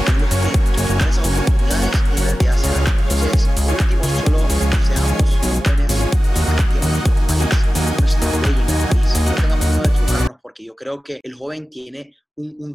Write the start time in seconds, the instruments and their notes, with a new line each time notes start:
Already playing: analog synth pad C#3 F#3 A#3 F#4 A#4, supersaw synth A#3 C#4 F#4 C#5 G#5, downlifter
0.08 kick, clap, closed hi-hat, shaker
0.19 closed hi-hat
0.31 analog synth bass F#1, supersaw synth A#3 C#4 F#4 C#5 G#5, open hi-hat, shaker
0.43 closed hi-hat, shaker
0.54 kick, closed hi-hat, shaker
0.66 closed hi-hat, shaker
0.78 analog synth bass F#1, open hi-hat, shaker
0.89 analog synth bass F#1, closed hi-hat, shaker
1.01 kick, clap, closed hi-hat, shaker
1.12 closed hi-hat
1.24 analog synth bass F#1, open hi-hat, shaker
1.36 closed hi-hat, shaker
1.47 kick, closed hi-hat, shaker
1.59 supersaw synth A#3 C#4 F#4 C#5 G#5, closed hi-hat
1.71 analog synth bass F#1, open hi-hat, shaker
1.82 supersaw synth A#3 C#4 F#4 C#5 F#5, closed hi-hat, shaker
1.94 kick, clap, closed hi-hat, shaker
2.05 supersaw synth A#3 C#4 F#4 C#5 F#5, closed hi-hat
2.17 analog synth bass F#1, open hi-hat, shaker
2.29 closed hi-hat, shaker
2.40 analog synth pad F3 G#3 F4 G#4, supersaw synth G#3 C#4 F4 C#5 F5, kick, closed hi-hat, shaker
2.52 closed hi-hat, shaker
2.64 analog synth bass C#2, open hi-hat, shaker
2.75 analog synth bass C#2, closed hi-hat, shaker
2.87 kick, clap, closed hi-hat, shaker
2.98 closed hi-hat
3.10 analog synth bass C#2, open hi-hat, shaker
3.22 closed hi-hat, shaker
3.33 supersaw synth G#3 C#4 C#5, kick, closed hi-hat, shaker
3.45 closed hi-hat
3.57 analog synth bass C#2, open hi-hat, shaker
3.68 supersaw synth G#3 C#4 F4 C#5 G#5, closed hi-hat, shaker
3.80 kick, clap, closed hi-hat, shaker
3.92 closed hi-hat
4.03 analog synth bass C#2, supersaw synth G#3 C#4 F4 C#5 G#5, open hi-hat, shaker
4.15 closed hi-hat, shaker
4.26 supersaw synth G#3 C#4 C#5 G#5, kick, closed hi-hat, shaker
4.38 closed hi-hat, shaker
4.50 analog synth bass C#2, open hi-hat, shaker
4.61 analog synth bass C#2, closed hi-hat, shaker
4.73 kick, clap, closed hi-hat, shaker
4.85 closed hi-hat
4.96 analog synth bass C#2, open hi-hat, shaker
5.08 closed hi-hat, shaker
5.19 kick, closed hi-hat, shaker
5.31 supersaw synth G#3 C#4 F4 C#5 G#5, closed hi-hat, shaker
5.43 analog synth bass B1, open hi-hat, shaker
5.54 closed hi-hat, shaker
5.66 kick, clap, closed hi-hat, shaker
5.78 closed hi-hat
5.89 analog synth bass G#1, supersaw synth G#3 C#4 F4 C#5 G#5, open hi-hat, shaker
6.01 closed hi-hat, shaker
6.12 analog synth pad A#2 D#3 F#3 D#4 F#4, supersaw synth A#3 D#4 F#4 D#5 F#5, kick, closed hi-hat, shaker
6.24 closed hi-hat, shaker
6.36 analog synth bass D#2, open hi-hat, shaker
6.47 analog synth bass D#2, closed hi-hat, shaker
6.59 kick, clap, closed hi-hat, shaker
6.71 closed hi-hat
6.82 analog synth bass D#2, open hi-hat, shaker
6.94 closed hi-hat, shaker
7.05 supersaw synth A#3 D#4 F#4 D#5 G#5, kick, closed hi-hat, shaker
7.17 closed hi-hat
7.29 analog synth bass D#2, open hi-hat, shaker
7.40 supersaw synth A#3 D#4 F#4 D#5 G#5, closed hi-hat, shaker
7.52 kick, clap, closed hi-hat, shaker
7.64 closed hi-hat
7.75 analog synth bass D#2, supersaw synth A#3 D#4 F#4 D#5 G#5, open hi-hat, shaker
7.87 closed hi-hat, shaker
7.98 supersaw synth A#3 D#4 F#4 D#5 G#5, kick, closed hi-hat, shaker
8.10 closed hi-hat, shaker
8.22 analog synth bass D#2, open hi-hat, shaker
8.33 analog synth bass D#2, closed hi-hat, shaker
8.45 kick, clap, closed hi-hat, shaker
8.57 closed hi-hat
8.68 analog synth bass D#2, open hi-hat, shaker
8.80 closed hi-hat, shaker
8.91 kick, closed hi-hat, shaker
9.03 supersaw synth A#3 D#4 F#4 D#5 G#5, closed hi-hat
9.15 analog synth bass D#2, open hi-hat, shaker
9.26 supersaw synth A#3 D#4 F#4 D#5 F#5, closed hi-hat, shaker
9.38 kick, clap, closed hi-hat, shaker
9.50 supersaw synth A#3 D#4 F#4 D#5 F#5, closed hi-hat
9.61 analog synth bass D#2, open hi-hat, shaker
9.73 closed hi-hat, shaker
9.85 analog synth pad B2 D3 D4, supersaw synth B3 D4 F#4 D5 F#5, kick, closed hi-hat, shaker
9.96 closed hi-hat, shaker
10.08 analog synth bass B1, open hi-hat, shaker
10.19 analog synth bass B1, closed hi-hat, shaker